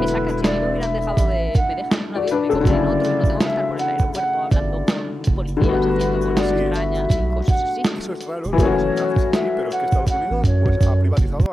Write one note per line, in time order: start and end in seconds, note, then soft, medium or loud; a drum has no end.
0.00 1.14 E1 loud
0.00 2.59 D3 medium
0.00 2.61 F#3 medium
0.00 2.63 A3 medium
0.00 2.64 B3 medium
0.00 1.91 E4 medium
0.00 0.40 B4 loud
0.07 closed hi-hat medium
0.07 shaker medium
0.29 shaker soft
0.44 0.78 D5 medium
0.44 snare loud
0.44 closed hi-hat medium
0.44 shaker medium
0.81 1.58 E5 medium
0.81 closed hi-hat medium
0.81 shaker soft
1.02 shaker soft
1.17 1.49 A1 medium
1.17 kick medium
1.17 closed hi-hat medium
1.17 shaker medium
1.54 1.89 F#5 medium
1.54 kick loud
1.54 closed hi-hat medium
1.54 shaker medium
1.92 snare loud
1.92 closed hi-hat medium
1.92 shaker medium
2.16 2.29 F#4 soft
2.16 2.29 D5 medium
2.28 2.51 B4 medium
2.28 closed hi-hat medium
2.28 shaker medium
2.32 2.51 D4 medium
2.49 2.64 E1 medium
2.49 2.86 C#4 soft
2.49 2.85 A4 medium
2.49 shaker soft
2.60 5.55 D3 medium
2.60 5.57 F#3 medium
2.65 2.97 F#1 loud
2.65 5.59 A3 medium
2.65 3.37 D5 loud
2.65 kick loud
2.65 closed hi-hat medium
2.65 shaker medium
2.70 5.60 C#3 medium
2.70 5.62 E4 medium
3.03 closed hi-hat medium
3.03 shaker medium
3.24 kick medium
3.24 shaker medium
3.40 3.80 E5 medium
3.40 snare loud
3.40 closed hi-hat medium
3.40 shaker medium
3.78 4.11 F#5 medium
3.78 closed hi-hat medium
3.78 shaker soft
3.99 kick medium
3.99 shaker medium
4.14 4.48 F#5 medium
4.14 closed hi-hat medium
4.14 shaker medium
4.51 4.83 G1 medium
4.51 5.07 D5 medium
4.51 kick loud
4.51 closed hi-hat medium
4.51 shaker medium
4.88 snare loud
4.88 closed hi-hat medium
4.88 shaker medium
5.24 5.58 F#1 medium
5.24 kick loud
5.24 closed hi-hat medium
5.24 shaker soft
5.48 shaker soft
5.57 8.52 D3 medium
5.57 8.53 G3 medium
5.62 7.06 G1 loud
5.62 8.55 A3 medium
5.62 6.33 B4 loud
5.62 kick loud
5.62 closed hi-hat medium
5.62 shaker medium
5.66 8.56 B3 medium
5.66 8.58 F#4 loud
6.00 closed hi-hat medium
6.00 shaker medium
6.22 shaker medium
6.37 6.76 D5 medium
6.37 snare loud
6.37 closed hi-hat medium
6.37 shaker medium
6.74 7.51 E5 medium
6.74 closed hi-hat medium
6.74 shaker soft
6.95 shaker medium
7.10 7.42 B1 medium
7.10 kick loud
7.10 closed hi-hat medium
7.10 shaker medium
7.47 7.82 F#5 medium
7.47 kick loud
7.47 closed hi-hat medium
7.47 shaker soft
7.84 snare loud
7.84 closed hi-hat medium
7.84 shaker medium
8.20 closed hi-hat medium
8.20 shaker soft
8.44 8.57 E1 medium
8.44 shaker soft
8.53 11.46 E3 medium
8.53 11.46 F#3 medium
8.58 8.90 F#1 loud
8.58 11.46 A3 medium
8.58 9.29 C#5 medium
8.58 kick loud
8.58 closed hi-hat medium
8.58 shaker medium
8.62 11.46 C#4 medium
8.62 11.46 F#4 medium
8.96 closed hi-hat medium
8.96 shaker medium
9.16 kick medium
9.16 shaker medium
9.33 9.67 E5 medium
9.33 snare loud
9.33 closed hi-hat medium
9.33 shaker medium
9.70 10.04 F#5 medium
9.70 closed hi-hat medium
9.70 shaker soft
9.91 kick medium
9.91 shaker medium
10.06 10.41 F#5 medium
10.06 kick medium
10.06 closed hi-hat medium
10.06 shaker medium
10.30 10.42 A1 medium
10.44 10.75 F#2 loud
10.44 11.01 C#5 medium
10.44 kick medium
10.44 closed hi-hat medium
10.44 shaker soft
10.66 kick medium
10.81 11.12 F#2 loud
10.81 kick medium
10.81 closed hi-hat medium
10.81 shaker medium
11.17 11.46 F#1 medium
11.17 kick loud
11.17 closed hi-hat medium
11.17 shaker medium
11.40 kick loud
11.40 shaker soft